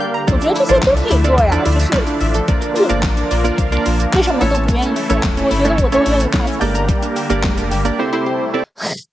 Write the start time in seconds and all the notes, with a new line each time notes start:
Already playing: D3 G3 A#3 D4 G4 A#4 D5
0.00 F5 G6
0.14 A#5
0.27 D2 F3 A3 D4 E4 F4 A4 D5, kick, closed hi-hat, shaker
0.42 D4, closed hi-hat, shaker
0.56 E4, open hi-hat, shaker
0.69 A1 F3 D4 E4 F4 A4 D5, closed hi-hat, shaker
0.83 C2, kick, snare, clap, closed hi-hat, shaker
0.97 D4, closed hi-hat, shaker
1.10 D2 E4, open hi-hat, shaker
1.24 D4 E4 F4 A4 D5, closed hi-hat, shaker
1.38 E2 F3, kick, closed hi-hat, shaker
1.51 D4 E4 F4 A4 D5, closed hi-hat, shaker
1.65 D2 E4, open hi-hat, shaker
1.80 closed hi-hat, shaker
1.93 A3 D4 E4 F4 A4 D5, kick, snare, clap, closed hi-hat, shaker
2.07 D4, closed hi-hat, shaker
2.21 A1 E5, open hi-hat, shaker
2.34 A4, closed hi-hat, shaker
2.48 A#1 F3 A#3 D4 F4 A#4 D5, kick, closed hi-hat, shaker
2.62 D4, closed hi-hat, shaker
2.76 F4, open hi-hat, shaker
2.89 G1 F3 A#3 D4 F4 A#4 D5, closed hi-hat, shaker
3.03 A1 A#3, kick, snare, clap, closed hi-hat, shaker
3.17 D4, closed hi-hat, shaker
3.31 A#1 F4 D5, open hi-hat, shaker
3.44 A#3 D4 F4 A#4 D5 F5, closed hi-hat, shaker
3.58 C2 F3 F5, kick, closed hi-hat, shaker
3.72 A#3 D4 F4 A#4 D5, closed hi-hat, shaker
3.86 A#1 F4, open hi-hat, shaker
4.00 closed hi-hat, shaker
4.13 A#3 D4 F4 A#4 D5 A5, kick, snare, clap, closed hi-hat, shaker
4.27 D4, closed hi-hat, shaker
4.41 A1 C#3 E3 A3 C#4 E4 A4 C#5 E6, open hi-hat, shaker
4.55 A5, closed hi-hat, shaker
4.68 E3, kick, closed hi-hat, shaker
4.82 C#4, closed hi-hat, shaker
4.96 E4, open hi-hat, shaker
5.10 A1 E3 A3 C#4 E4 A4 C#5, closed hi-hat, shaker
5.23 E1 A3, kick, snare, clap, closed hi-hat, shaker
5.37 C#4, closed hi-hat, shaker
5.51 G1 E4, open hi-hat, shaker
5.65 A3 C#4 E4 A4 C#5, closed hi-hat, shaker
5.78 A1 E3, kick, closed hi-hat, shaker
5.92 A3 C#4 E4 A4 C#5, closed hi-hat, shaker
6.06 A1 E4, open hi-hat, shaker
6.20 closed hi-hat, shaker
6.33 A3 C#4 E4 A4 C#5, kick, snare, clap, closed hi-hat, shaker
6.47 C#4, closed hi-hat, shaker
6.61 G1 D3 G3 A#3 D4 G4 A#4 D5 G6, open hi-hat, shaker
6.75 A#5, closed hi-hat, shaker
6.89 G3, kick, closed hi-hat, shaker
7.02 D4, closed hi-hat, shaker
7.16 G4, open hi-hat, shaker
7.29 G1 G3 A#3 D4 G4 A#4 D5, closed hi-hat, shaker
7.44 F1 A#3, kick, snare, clap, closed hi-hat, shaker
7.58 D4, closed hi-hat, shaker
7.71 G1 G4, open hi-hat, shaker
7.85 A#3 D4 G4 A#4 D5, closed hi-hat, shaker
7.99 C3 A3 C4 E4 G4 A4 C5
8.13 C4 E4 G4 A4 C5
8.26 G4
8.54 C4 E4 G4 A4 D5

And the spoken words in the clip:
我觉得这些都可以做呀，就是就是为什么都不愿意做？我觉得我都愿意花钱买的。嗯。